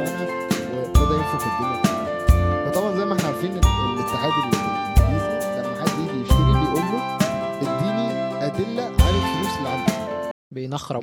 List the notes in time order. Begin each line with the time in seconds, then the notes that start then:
Already playing: F1 F2 F3 A3 C4 A4 C5 F5 C6
0.04 F3 A3 C4 F4 A4 C5, closed hi-hat, shaker
0.18 shaker
0.26 F3 A3 C4 F4 C6, shaker
0.40 shaker
0.48 F3 A3 C4 F4 A4 C5 F5, snare, closed hi-hat, shaker
0.62 shaker
0.73 C5
0.84 shaker
0.94 F1 F2 D3 F3 A3 D4 F4 A4 D5 D6, kick, closed hi-hat, shaker
1.17 F5 A5, shaker
1.28 shaker
1.39 F3 A3 D4 F4 A4 D5 A5, closed hi-hat, shaker
1.51 shaker
1.62 F3 A3 D4 F4 G5 D6, shaker
1.74 shaker
1.83 F3 A3 D4 F4 A4 D5 E5 F5, snare, closed hi-hat, shaker
1.97 shaker
2.05 F3 A3 D4 F4 D5
2.19 shaker
2.27 F1 F2 D3 F3 A3 D4 F4 A4 D5 D6, kick, closed hi-hat, shaker
2.51 F5
2.72 F3 A3 D4 F4 A4 D5 F5, closed hi-hat, shaker
2.96 D6
3.18 F3 A3 D4 F4 A4 D5 F5, snare, closed hi-hat, shaker
3.39 F3 A3 D4 F4 D5
3.52 shaker
3.62 G1 G2 D3 G3 A#3 D4 G4 A#4 D5 A#5 D6, kick, closed hi-hat, shaker
3.85 G5
3.96 A5, shaker
4.06 G3 A#3 D4 G4 A#4 D5 A#5, closed hi-hat, shaker
4.19 shaker
4.29 G3 A#3 D4 G4 D6
4.41 G5, shaker
4.52 G3 A#3 D4 G4 A#4 D5 G5, snare, closed hi-hat, shaker
4.56 G5
4.63 shaker
4.73 G3 A#3 D4 G4 D5
4.85 shaker
4.96 G1 G2 D3 G3 A#3 D4 G4 A#4 D5 D6, kick, closed hi-hat, shaker
5.03 E5
5.11 D5
5.19 G5, shaker
5.30 shaker
5.40 G3 A#3 D4 G4 A#4 C5 D5, closed hi-hat, shaker
5.52 shaker
5.63 G3 A#3 D4 G4 D6, shaker
5.75 shaker
5.84 G3 A#3 D4 G4 A#4 D5 G5 A#5, snare, closed hi-hat, shaker
5.97 shaker
6.06 G3 A#3 D4 G4 D5
6.29 C2 C3 G3 C4 E4 G4 C5 C6 E6, kick, closed hi-hat, shaker
6.33 E5
6.53 G5, shaker
6.64 shaker
6.75 G3 C4 E4 G4 C5 E5 G5, closed hi-hat, shaker
6.83 A5, shaker
6.90 G5
6.97 C4 E4 G4 E6, shaker
7.09 shaker
7.18 G3 C4 E4 G4 C5 E5 G5, snare, closed hi-hat, shaker
7.31 shaker
7.41 C4 E4 G4 E5
7.53 shaker
7.63 C2 C3 G3 C4 E4 G4 C5 E5 E6
7.88 G5
8.08 G3 C4 E4 G4 C5 E5
8.30 C4 E4 G4 E6
8.53 G3 C4 E4 G4 C5 E5 G5
8.76 C4 E4 G4 E5
8.97 F1 F2 C3 F3 A3 C4 A4 C5 A5 C6, kick, crash, shaker
9.21 C5 A5, shaker
9.33 shaker
9.42 F3 A3 C4 A4 C5 A5, closed hi-hat, shaker
9.55 shaker
9.64 F3 A3 C4 A4 G5 A5, shaker
9.77 shaker
9.86 F3 A3 C4 A4 C5 E5, snare, closed hi-hat, shaker
9.90 A4
9.99 shaker
10.07 A4 D5
10.23 shaker